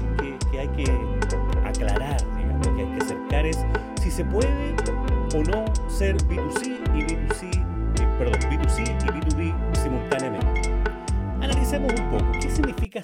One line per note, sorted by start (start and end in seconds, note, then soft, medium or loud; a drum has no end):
0.00 0.18 A1 medium
0.00 6.86 A3 medium
0.00 0.82 C4 medium
0.00 0.84 G4 medium
0.00 0.41 A4 medium
0.00 0.86 B4 medium
0.00 8.31 B4 medium
0.00 12.85 G5 medium
0.19 8.23 C4 medium
0.19 6.86 E4 medium
0.19 cross-stick loud
0.41 0.63 E1 medium
0.41 kick loud
0.41 closed hi-hat medium
0.64 1.07 C2 medium
0.84 1.27 C4 medium
0.84 1.28 G4 medium
0.84 kick loud
0.84 closed hi-hat medium
0.88 1.29 B4 loud
1.08 1.96 G1 medium
1.22 cross-stick loud
1.22 closed hi-hat soft
1.28 1.47 C4 medium
1.28 1.51 G4 medium
1.28 1.52 B4 medium
1.28 closed hi-hat medium
1.48 2.60 C4 medium
1.53 2.62 G4 medium
1.53 kick loud
1.57 2.64 B4 medium
1.75 closed hi-hat medium
1.89 closed hi-hat soft
1.96 cross-stick loud
2.11 kick loud
2.19 2.43 E1 medium
2.19 closed hi-hat medium
2.41 2.85 D2 medium
2.61 3.05 C4 loud
2.61 3.06 G4 medium
2.61 3.07 B4 loud
2.61 kick loud
2.61 closed hi-hat medium
3.00 cross-stick loud
3.00 closed hi-hat soft
3.06 3.25 C4 medium
3.06 3.28 G4 medium
3.06 3.29 B4 medium
3.06 closed hi-hat medium
3.26 3.74 A1 medium
3.26 4.37 C4 medium
3.26 4.39 G4 medium
3.30 4.41 B4 medium
3.30 kick loud
3.53 closed hi-hat medium
3.75 cross-stick loud
3.97 4.18 E1 medium
3.97 kick loud
3.97 closed hi-hat medium
4.19 4.62 C2 medium
4.39 4.82 C4 medium
4.39 4.84 G4 medium
4.39 kick loud
4.39 closed hi-hat medium
4.43 4.85 B4 loud
4.63 5.51 G1 medium
4.78 cross-stick loud
4.78 closed hi-hat soft
4.83 5.02 C4 medium
4.83 5.06 G4 medium
4.83 closed hi-hat medium
4.87 5.07 B4 medium
5.04 6.15 C4 medium
5.04 6.17 G4 medium
5.08 6.19 B4 loud
5.08 kick loud
5.31 closed hi-hat medium
5.45 closed hi-hat soft
5.53 cross-stick loud
5.67 kick loud
5.75 5.99 E1 medium
5.75 closed hi-hat medium
5.97 6.40 D2 medium
6.19 kick loud
6.19 closed hi-hat medium
6.29 6.82 C4 medium
6.33 6.84 G4 medium
6.37 6.86 B4 loud
6.56 cross-stick loud
6.56 closed hi-hat soft
6.64 closed hi-hat medium
6.81 7.93 E4 medium
6.85 7.29 F1 medium
6.85 10.42 F3 medium
6.85 7.95 G4 medium
6.85 7.97 A4 medium
6.85 kick loud
7.00 12.85 A4 medium
7.00 claves medium
7.07 11.86 E5 medium
7.07 closed hi-hat medium
7.07 claves soft
7.30 cross-stick loud
7.52 7.73 F2 medium
7.52 kick loud
7.52 closed hi-hat medium
7.75 8.18 A1 medium
7.95 8.38 E4 medium
7.95 8.39 G4 medium
7.95 kick loud
7.95 closed hi-hat soft
7.99 8.40 A4 loud
8.19 9.07 C2 medium
8.33 cross-stick medium
8.33 closed hi-hat soft
8.33 claves medium
8.39 8.58 E4 medium
8.39 8.62 G4 medium
8.39 8.63 A4 medium
8.39 closed hi-hat soft
8.39 claves soft
8.60 9.71 E4 medium
8.60 kick loud
8.64 9.73 G4 medium
8.68 9.75 A4 loud
8.78 claves medium
8.86 closed hi-hat medium
8.86 claves soft
9.00 closed hi-hat soft
9.08 cross-stick loud
9.22 kick loud
9.30 9.54 F2 medium
9.30 closed hi-hat medium
9.53 9.96 A1 loud
9.73 10.16 E4 medium
9.73 10.17 G4 medium
9.73 kick loud
9.73 closed hi-hat soft
9.77 10.18 A4 loud
10.12 cross-stick loud
10.12 closed hi-hat soft
10.18 10.39 E4 medium
10.18 10.40 G4 medium
10.18 10.41 A4 medium
10.18 closed hi-hat medium
10.38 10.85 G1 loud
10.38 12.85 G3 medium
10.38 11.49 B3 medium
10.38 11.51 F4 medium
10.38 kick loud
10.46 11.53 A4 loud
10.56 claves medium
10.64 closed hi-hat medium
10.64 claves soft
10.86 cross-stick loud
11.08 11.29 G2 medium
11.08 kick medium
11.08 closed hi-hat medium
11.31 11.74 B1 medium
11.50 11.94 B3 medium
11.50 11.95 F4 medium
11.50 11.96 A4 loud
11.50 kick loud
11.50 closed hi-hat medium
11.75 12.63 F1 medium
11.89 12.85 B4 medium
11.89 cross-stick medium
11.89 closed hi-hat soft
11.89 claves medium
11.95 12.13 B3 medium
11.95 12.17 F4 medium
11.95 12.18 A4 medium
11.95 closed hi-hat medium
11.95 claves medium
12.15 12.85 B3 medium
12.19 12.85 F4 medium
12.19 12.85 A4 loud
12.19 kick loud
12.34 claves medium
12.41 closed hi-hat medium
12.41 claves soft
12.55 kick medium
12.55 closed hi-hat soft
12.63 cross-stick loud
12.78 kick loud